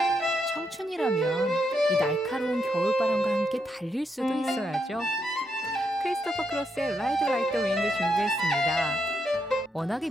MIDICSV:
0, 0, Header, 1, 2, 480
1, 0, Start_track
1, 0, Key_signature, 0, "major"
1, 0, Tempo, 509338
1, 915, Time_signature, 6, 3, 24, 8
1, 1894, Tempo, 544959
1, 4294, Tempo, 502513
1, 8997, End_track
2, 0, Start_track
2, 0, Title_t, "Violin"
2, 0, Program_c, 0, 40
2, 0, Note_on_c, 0, 79, 73
2, 209, Note_off_c, 0, 79, 0
2, 210, Note_on_c, 0, 76, 66
2, 437, Note_off_c, 0, 76, 0
2, 908, Note_on_c, 0, 69, 63
2, 1136, Note_off_c, 0, 69, 0
2, 1148, Note_on_c, 0, 71, 70
2, 1395, Note_off_c, 0, 71, 0
2, 1395, Note_on_c, 0, 72, 57
2, 1638, Note_off_c, 0, 72, 0
2, 1649, Note_on_c, 0, 74, 70
2, 1890, Note_off_c, 0, 74, 0
2, 1906, Note_on_c, 0, 69, 58
2, 2135, Note_off_c, 0, 69, 0
2, 2138, Note_on_c, 0, 71, 47
2, 2368, Note_on_c, 0, 72, 64
2, 2371, Note_off_c, 0, 71, 0
2, 3065, Note_off_c, 0, 72, 0
2, 3819, Note_on_c, 0, 60, 57
2, 4056, Note_off_c, 0, 60, 0
2, 4063, Note_on_c, 0, 77, 54
2, 4133, Note_off_c, 0, 77, 0
2, 4293, Note_on_c, 0, 79, 53
2, 4370, Note_off_c, 0, 79, 0
2, 4552, Note_on_c, 0, 81, 58
2, 4779, Note_on_c, 0, 83, 58
2, 4783, Note_off_c, 0, 81, 0
2, 4896, Note_on_c, 0, 84, 46
2, 4898, Note_off_c, 0, 83, 0
2, 4946, Note_off_c, 0, 84, 0
2, 5005, Note_on_c, 0, 81, 53
2, 5252, Note_off_c, 0, 81, 0
2, 5264, Note_on_c, 0, 79, 53
2, 5749, Note_off_c, 0, 79, 0
2, 5752, Note_on_c, 0, 77, 55
2, 5984, Note_off_c, 0, 77, 0
2, 5985, Note_on_c, 0, 76, 57
2, 6061, Note_off_c, 0, 76, 0
2, 6232, Note_on_c, 0, 74, 54
2, 6468, Note_off_c, 0, 74, 0
2, 6471, Note_on_c, 0, 79, 59
2, 6707, Note_off_c, 0, 79, 0
2, 6719, Note_on_c, 0, 72, 62
2, 6954, Note_off_c, 0, 72, 0
2, 6962, Note_on_c, 0, 74, 61
2, 7190, Note_off_c, 0, 74, 0
2, 7190, Note_on_c, 0, 76, 59
2, 7429, Note_off_c, 0, 76, 0
2, 7431, Note_on_c, 0, 80, 66
2, 7670, Note_off_c, 0, 80, 0
2, 7673, Note_on_c, 0, 81, 74
2, 7720, Note_off_c, 0, 81, 0
2, 7794, Note_on_c, 0, 83, 61
2, 7909, Note_off_c, 0, 83, 0
2, 7913, Note_on_c, 0, 77, 67
2, 8150, Note_off_c, 0, 77, 0
2, 8153, Note_on_c, 0, 76, 63
2, 8616, Note_on_c, 0, 74, 61
2, 8624, Note_off_c, 0, 76, 0
2, 8693, Note_off_c, 0, 74, 0
2, 8852, Note_on_c, 0, 72, 68
2, 8928, Note_off_c, 0, 72, 0
2, 8997, End_track
0, 0, End_of_file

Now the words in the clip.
청춘이라면 이 날카로운 겨울바람과 함께 달릴 수도 있어야죠. 크리스토퍼 크로스의 Ride Like the Wind 준비했습니다. 워낙에